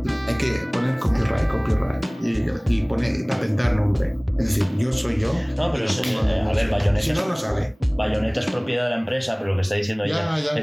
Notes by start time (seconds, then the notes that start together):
0.07 C2 C3 B3 D4 E4 G4, closed hi-hat
0.40 B4, closed hi-hat, shaker
0.59 C3 B3 D4 E4
0.73 A4, snare, closed hi-hat
1.05 C2 G4, kick, shaker
1.37 kick, closed hi-hat
1.68 C2 C3 B3 D4 E4, kick, shaker
2.02 snare, closed hi-hat
2.34 B1, shaker
2.64 C2 C3 B3 D4 E4, kick, closed hi-hat
2.98 closed hi-hat
3.18 B3 C4 D4 E4
3.31 snare, closed hi-hat
3.64 B1, kick
3.95 kick, closed hi-hat
4.28 B3 C4 D4 E4, kick
4.60 snare, closed hi-hat
4.92 B1
5.23 C2 C3 B3 D4 E4, closed hi-hat
5.56 closed hi-hat
5.75 C3 B3 D4 E4
5.89 snare, closed hi-hat
6.22 C2, kick
6.53 kick, closed hi-hat
6.85 C2 C3 B3 D4 E4, kick
7.18 snare, closed hi-hat
7.50 B1
7.80 C2 C3 B3 D4 E4, kick, closed hi-hat
8.14 closed hi-hat
8.34 B3 C4 D4 E4
8.47 snare, closed hi-hat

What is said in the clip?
Hay que poner copyright, copyright. Y, y poner, patentar nombre. Es decir, yo soy yo. No, pero es- eh, a ver, Bayonetta Si no, no sale. Bayonetta es propiedad de la empresa, pero lo que está diciendo Ya, ella, ya, que